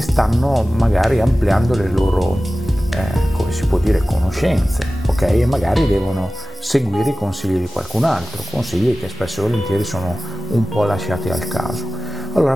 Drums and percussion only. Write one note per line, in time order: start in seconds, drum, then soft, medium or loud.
0.09 kick loud
0.09 closed hi-hat medium
0.33 closed hi-hat medium
0.56 closed hi-hat medium
0.80 kick medium
0.80 closed hi-hat medium
1.03 finger snap loud
1.03 closed hi-hat medium
1.27 kick medium
1.27 closed hi-hat medium
1.51 closed hi-hat medium
1.74 closed hi-hat medium
1.98 kick loud
1.98 closed hi-hat medium
2.21 closed hi-hat medium
2.45 closed hi-hat medium
2.69 kick medium
2.69 closed hi-hat medium
2.92 finger snap loud
2.92 closed hi-hat medium
3.16 kick medium
3.16 closed hi-hat medium
3.40 closed hi-hat medium
3.63 kick loud
3.63 closed hi-hat medium
3.87 kick loud
3.87 closed hi-hat medium
4.11 closed hi-hat medium
4.34 closed hi-hat medium
4.58 kick medium
4.58 closed hi-hat medium
4.81 finger snap loud
4.81 closed hi-hat medium
5.05 kick medium
5.05 closed hi-hat medium
5.29 closed hi-hat medium
5.52 closed hi-hat medium
5.76 kick loud
5.76 snare medium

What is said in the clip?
stanno magari ampliando le loro, eh, come si può dire, conoscenze, ok? E magari devono seguire i consigli di qualcun altro, consigli che spesso e volentieri sono un po' lasciati al caso. Allora